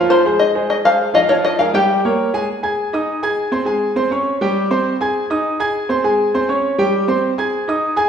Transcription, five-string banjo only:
0.10 C5 C6
0.39 D#5
0.70 D#5
0.85 F5
1.15 D#5
1.29 C#5
1.45 D#5
1.59 F5
1.75 G4 G5

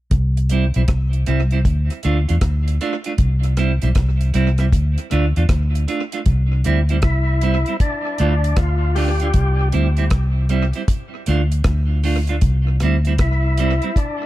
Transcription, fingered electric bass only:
0.12 C2
0.76 B1
0.89 C2
1.28 C2
1.66 D2
2.05 D2
2.30 E2
2.42 D2
3.19 C2
3.83 B1
3.96 C2
4.35 C2
4.73 D2
5.12 D2
5.37 E2
5.50 D2
6.27 C2
6.66 D2
7.04 C2
8.20 D2
8.57 D2
9.35 C2
9.74 D2
10.12 C2
11.28 D2
11.65 D2
12.42 C2
12.82 D2
13.20 C2

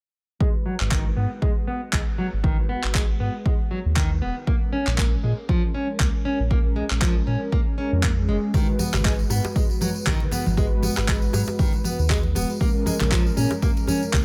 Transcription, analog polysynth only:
0.41 F#4
0.80 G#3 F#4 B4
2.44 B4
2.84 G#3 F#4 B4
4.48 C#4
4.87 G#3 C#4 A#4
6.51 G#3 C#4 A#4
6.91 G#3 C#4 A#4
7.78 G#3 C#4 A#4
8.17 G#3 C#4 G#4
8.54 G#3 B4
8.94 G#3 F#4 B4
10.58 G#3 F#4 B4
10.97 G#3 F#4 B4
12.61 G#3 C#4 A#4
13.01 G#3 C#4 A#4

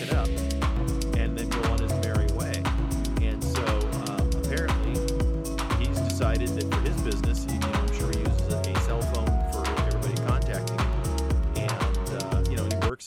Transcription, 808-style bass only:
0.12 C#2
0.88 G#1
1.65 F#2
2.91 G#1
3.42 E2
4.19 C#2
4.95 G#1
5.71 F#2
6.98 G#1
7.49 E2
8.00 G#1
8.13 G#1
8.25 F#2
9.01 C#2
9.78 A#2
11.05 C#2
11.56 A#2
12.32 F#2

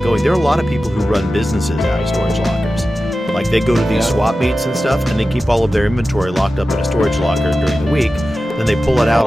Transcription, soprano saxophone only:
Already playing: B4
1.84 C5
2.00 E5
2.48 E5
2.64 D5
3.13 C5
3.29 C5
3.77 A4
3.94 B4
4.43 C5
7.06 C5
7.22 E5
7.71 E5
7.87 D5
8.37 C5
9.00 D5

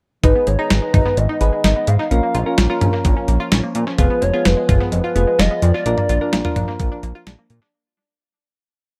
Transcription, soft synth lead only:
0.23 B4
0.47 C#5
0.70 B4
1.17 D#5
1.64 D#5
1.88 F5
3.99 B4
4.22 C#5
4.46 B4
4.92 B4
5.39 D#5
5.63 D5

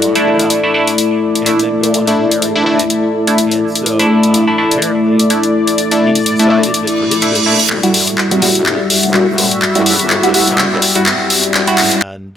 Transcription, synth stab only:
0.15 A3 D4 E4
0.63 A3 D4 E4
0.74 A3 D4 E4
1.46 A3 D4 E4
2.07 A3 D4 E4
2.55 A3 D4 E4
2.66 A3 D4 E4
3.27 A3 D4 E4
3.99 A3 D4 E4
4.47 A3 D4 E4
4.58 A3 D4 E4
5.30 A3 D4 E4
5.91 A3 D4 E4
6.39 A3 D4 E4
6.50 A3 D4 E4
7.22 A3 D4 E4
7.46 A3 D4 E4
7.83 G3 E4 F#4
8.31 G3 E4 F#4
8.42 G3 E4 F#4
9.14 G3 E4 F#4
9.75 G3 E4 F#4
10.23 G3 E4 F#4
10.34 G3 E4 F#4
10.95 G3 E4 F#4
11.67 G3 E4 F#4

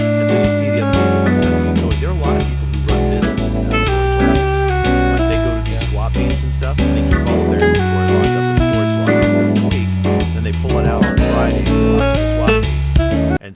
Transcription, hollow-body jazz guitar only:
0.29 E3 G#3 D4 F#4
0.94 E3 G#3 D4 F#4
2.24 E3 G#3 D4 F#4
2.89 E3 G#3 D4 F#4
4.20 G3 B3 C#4
4.84 G3 B3 C#4
6.15 G3 B3 C#4
6.79 G3 B3 C#4
7.28 E3 G#3 D4 F#4
8.09 E3 G#3 D4 F#4
9.07 E3 G#3 D4 F#4
10.05 E3 G#3 D4 F#4
10.69 E3 G#3 D4 F#4
11.18 D#3 A3 C#4
11.66 D#3 A3 C#4
13.11 D#3 A3 C#4

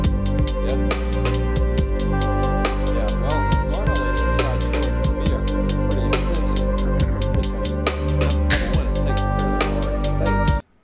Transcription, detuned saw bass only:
Already playing: G1
0.69 A#1
1.78 G1
2.65 G1
3.30 G1
4.17 A#1
5.04 G1
5.26 G1
6.13 G1
6.78 G1
7.65 D2
8.52 F1
8.74 G1
9.61 G1
10.26 G1

